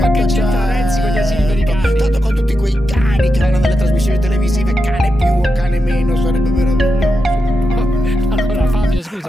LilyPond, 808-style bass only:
\new Staff \with { instrumentName = "808-style bass" } { \clef bass \time 4/4 \key aes \major \tempo 4 = 133 ees,,2. ees,,8 ees,,8 | aes,,2~ aes,,8 aes,,8 aes,,8 aes,,8 | aes,,2. aes,,8 aes,,8 | ees,,2~ ees,,8 ees,,8 ees,,8 ees,,8 |
ees,,2. ees,,8 ees,,8 | }